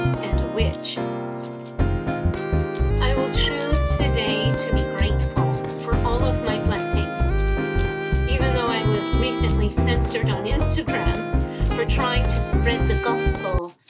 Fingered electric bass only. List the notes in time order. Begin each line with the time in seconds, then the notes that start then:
0.05 C3
0.14 muted fingered electric bass stroke
0.32 C2
0.60 D#2
1.79 F1
2.07 muted fingered electric bass stroke
2.25 F2
2.34 muted fingered electric bass stroke
2.52 D#2
2.79 C2
2.89 G#1
3.35 F1
3.72 C2
3.90 C#2
3.99 C2
4.27 muted fingered electric bass stroke
4.45 C3
4.54 muted fingered electric bass stroke
4.72 C2
5.00 D#2
5.10 C2
5.37 C3
5.92 F1
6.10 F#1
6.20 F1
6.47 muted fingered electric bass stroke
6.65 F2
6.75 muted fingered electric bass stroke
6.93 D#2
7.20 C2
7.30 G#1
7.75 F1
8.12 C2
8.30 C#2
8.40 C2
8.67 muted fingered electric bass stroke
8.85 C3
8.95 muted fingered electric bass stroke
9.13 C2
9.40 D#2
9.50 C2
9.77 E2
9.95 C2
10.23 C3
10.51 F#1
10.60 F1
11.05 A#1
11.15 muted fingered electric bass stroke
11.33 C2
11.60 G#1
11.70 muted fingered electric bass stroke
11.88 A#1
12.15 G#1
12.25 A#1
12.53 C#2
12.80 C2
13.26 C2
13.53 A#1